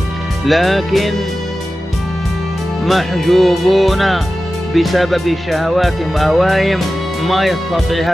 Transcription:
0.00 1.61 E2 medium
0.00 1.89 E2 medium
0.00 0.96 G3 soft
0.00 8.07 G3 medium
0.00 0.62 D4 soft
0.00 1.28 E4 soft
0.00 0.59 G4 medium
0.00 1.89 B4 soft
0.00 1.90 D5 soft
0.00 1.90 B5 medium
0.30 1.93 E3 soft
0.30 kick medium
0.30 closed hi-hat medium
0.62 1.27 D4 soft
0.62 0.97 A4 medium
0.62 closed hi-hat soft
0.95 2.26 G3 soft
0.95 1.69 B4 medium
0.95 snare medium
0.95 closed hi-hat medium
1.28 1.93 D4 medium
1.28 closed hi-hat soft
1.61 1.93 E4 soft
1.61 closed hi-hat soft
1.92 3.85 E2 medium
1.92 3.57 E2 medium
1.92 5.80 C4 soft
1.92 2.59 G4 medium
1.92 5.80 F5 soft
1.92 5.80 A5 medium
1.92 kick medium
1.92 closed hi-hat medium
2.25 4.21 G3 medium
2.25 kick medium
2.25 closed hi-hat soft
2.57 3.21 F4 medium
2.57 2.93 A4 medium
2.57 closed hi-hat soft
2.90 4.54 C4 soft
2.90 3.91 B4 medium
2.90 snare medium
2.90 closed hi-hat medium
3.22 4.52 F4 soft
3.22 closed hi-hat soft
3.55 5.18 A4 medium
3.55 closed hi-hat soft
3.87 5.51 E2 medium
3.87 5.80 E2 medium
3.87 4.87 A4 medium
3.87 kick medium
3.87 closed hi-hat medium
4.21 6.17 G3 soft
4.21 kick medium
4.21 closed hi-hat medium
4.53 5.18 F4 soft
4.53 closed hi-hat soft
4.85 5.84 C4 medium
4.85 5.59 F4 medium
4.85 snare medium
4.85 closed hi-hat medium
5.18 5.84 F4 soft
5.18 closed hi-hat soft
5.51 5.84 A4 soft
5.51 closed hi-hat soft
5.84 7.75 E2 medium
5.84 7.80 E2 medium
5.84 6.45 A4 medium
5.84 6.49 C#5 medium
5.84 8.07 E5 soft
5.84 8.07 F#5 soft
5.84 8.07 B5 medium
5.84 kick medium
5.84 closed hi-hat medium
6.16 8.07 E3 medium
6.16 kick medium
6.16 closed hi-hat soft
6.49 7.14 B3 soft
6.49 6.82 B4 medium
6.49 6.83 B4 medium
6.49 closed hi-hat soft
6.81 8.07 G3 medium
6.81 7.14 D4 medium
6.81 7.47 C#5 medium
6.81 snare medium
6.81 closed hi-hat medium
7.14 8.07 B3 soft
7.14 7.79 C#5 medium
7.14 closed hi-hat soft
7.47 7.77 C#5 medium
7.47 closed hi-hat soft
7.79 8.07 E2 medium
7.79 8.07 B4 medium
7.79 kick medium
7.79 closed hi-hat medium

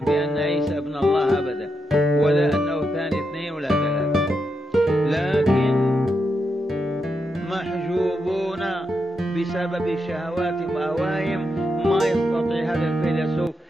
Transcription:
0.06 0.67 D3 medium
0.06 0.99 A4 medium
0.37 2.22 D4 soft
0.67 muted nylon-string guitar stroke medium
1.02 1.32 G4 medium
1.29 1.92 F#4 medium
1.29 muted nylon-string guitar stroke medium
1.91 2.51 D3 medium
1.91 2.82 A4 medium
2.22 3.67 D4 soft
2.52 3.11 D5 medium
2.52 muted nylon-string guitar stroke medium
2.82 3.67 F#4 medium
3.11 3.70 C5 medium
3.11 muted nylon-string guitar stroke medium
3.69 4.26 D3 medium
3.69 4.13 D5 loud
3.99 5.45 F#4 soft
4.14 4.29 D5 loud
4.27 5.34 C5 medium
4.27 muted nylon-string guitar stroke medium
4.74 4.89 A#4 loud
4.87 5.16 D#3 medium
4.87 5.32 A4 medium
5.16 5.46 D3 medium
5.33 5.48 A4 medium
5.46 6.07 C3 medium
5.46 7.31 G3 soft
5.46 7.35 A#3 medium
5.46 7.32 E4 soft
5.46 7.35 G4 medium
6.08 muted nylon-string guitar stroke medium
6.69 7.03 D3 medium
7.03 7.35 E3 medium
7.35 9.18 F3 medium
7.66 8.57 F4 soft
7.96 8.87 A4 soft
8.27 9.16 C5 medium
8.57 9.49 F4 soft
8.89 9.16 A4 soft
9.18 12.74 F3 medium
9.49 10.37 F4 soft
9.79 10.67 A4 medium
10.09 10.94 C5 medium
10.37 11.00 F4 medium
10.68 10.95 A4 medium
10.97 12.71 D#3 medium
11.26 12.13 A#3 soft
11.57 12.45 F4 medium
11.84 12.00 G4 medium
12.00 12.75 A#4 soft
12.14 13.02 A#3 medium
12.46 12.77 F4 soft
12.74 13.47 D#3 medium
13.04 13.47 A#3 medium
13.37 13.47 F4 medium

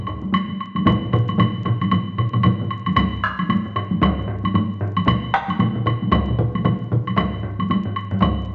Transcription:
0.07 taiko medium
0.07 high woodblock soft
0.22 taiko high soft
0.33 taiko high medium
0.33 high woodblock soft
0.49 taiko high soft
0.61 high woodblock soft
0.75 taiko high soft
0.75 high woodblock soft
0.85 taiko medium
0.85 taiko low-mid medium
0.85 taiko mid loud
0.85 taiko high medium
0.85 high woodblock soft
1.13 taiko low-mid medium
1.13 taiko mid loud
1.13 high woodblock soft
1.28 taiko high soft
1.28 high woodblock soft
1.38 taiko low-mid medium
1.38 taiko mid medium
1.38 taiko high medium
1.38 high woodblock soft
1.65 taiko low-mid medium
1.65 taiko mid medium
1.65 high woodblock soft
1.81 taiko high soft
1.81 high woodblock soft
1.91 taiko low-mid medium
1.91 taiko mid medium
1.91 taiko high medium
1.91 high woodblock soft
2.18 taiko low-mid medium
2.18 taiko mid medium
2.18 high woodblock soft
2.33 taiko low-mid medium
2.33 taiko mid medium
2.33 taiko high soft
2.33 high woodblock soft
2.43 taiko low-mid medium
2.43 taiko mid medium
2.43 taiko high medium
2.43 high woodblock soft
2.59 taiko low-mid medium
2.59 taiko mid medium
2.71 high woodblock soft
2.86 taiko high medium
2.86 high woodblock soft
2.96 taiko medium
2.96 taiko low-mid loud
2.96 taiko high medium
2.96 high woodblock medium
3.24 taiko rim medium
3.39 taiko high soft
3.39 high woodblock soft
3.49 taiko low-mid medium
3.49 taiko high medium
3.49 high woodblock soft
3.66 taiko low-mid medium
3.76 taiko low-mid loud
3.76 high woodblock soft
3.91 taiko high medium
4.02 taiko loud
4.02 taiko low-mid medium
4.02 taiko high medium
4.02 high woodblock medium
4.18 taiko low-mid medium
4.28 taiko low-mid loud
4.44 taiko high medium
4.44 high woodblock soft
4.54 taiko low-mid medium
4.54 taiko high medium
4.54 high woodblock soft
4.81 taiko low-mid loud
4.97 taiko high soft
4.97 high woodblock soft
5.06 taiko medium
5.06 taiko mid loud
5.06 taiko high medium
5.06 high woodblock medium
5.34 taiko rim medium
5.49 taiko high soft
5.49 high woodblock soft
5.59 taiko mid medium
5.59 taiko high medium
5.59 high woodblock soft
5.75 taiko mid medium
5.86 taiko mid medium
5.86 high woodblock soft
6.02 taiko high soft
6.12 taiko loud
6.12 taiko mid medium
6.12 taiko high medium
6.12 high woodblock medium
6.28 taiko mid medium
6.39 taiko mid loud
6.55 taiko high soft
6.55 high woodblock soft
6.65 taiko mid loud
6.65 taiko high medium
6.65 high woodblock soft
6.92 taiko mid medium
7.07 taiko high soft
7.07 high woodblock soft
7.16 taiko medium
7.16 taiko low-mid medium
7.16 taiko high medium
7.16 high woodblock medium
7.33 taiko low-mid medium
7.43 taiko low-mid medium
7.59 taiko high soft
7.59 high woodblock soft
7.70 taiko high medium
7.70 high woodblock soft
7.86 taiko low-mid medium
7.96 high woodblock soft
8.11 taiko low-mid medium
8.11 taiko high soft
8.21 taiko loud
8.21 taiko low-mid loud
8.21 taiko high medium
8.21 high woodblock soft

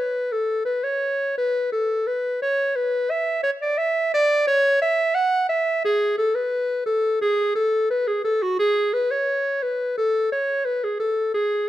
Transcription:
0.00 0.33 B4 medium
0.32 0.64 A4 medium
0.65 0.85 B4 medium
0.84 1.36 C#5 medium
1.37 1.71 B4 loud
1.72 2.08 A4 medium
2.07 2.41 B4 medium
2.42 2.77 C#5 medium
2.76 3.12 B4 medium
3.10 3.42 E5 loud
3.43 3.51 C#5 loud
3.62 3.79 D5 medium
3.78 4.12 E5 loud
4.14 4.47 D5 loud
4.47 4.80 C#5 loud
4.82 5.16 E5 loud
5.14 5.48 F#5 loud
5.49 5.83 E5 medium
5.85 6.17 G#4 loud
6.18 6.36 A4 loud
6.35 6.85 B4 medium
6.86 7.19 A4 medium
7.21 7.54 G#4 loud
7.55 7.89 A4 medium
7.90 8.09 B4 medium
8.07 8.24 G#4 medium
8.24 8.44 A4 medium
8.42 8.58 F#4 medium
8.59 8.95 G#4 loud
8.93 9.13 B4 medium
9.11 9.64 C#5 medium
9.63 9.97 B4 medium
9.97 10.31 A4 loud
10.32 10.66 C#5 medium
10.65 10.85 B4 medium
10.84 10.99 G#4 medium
10.99 11.33 A4 medium
11.34 11.69 G#4 medium

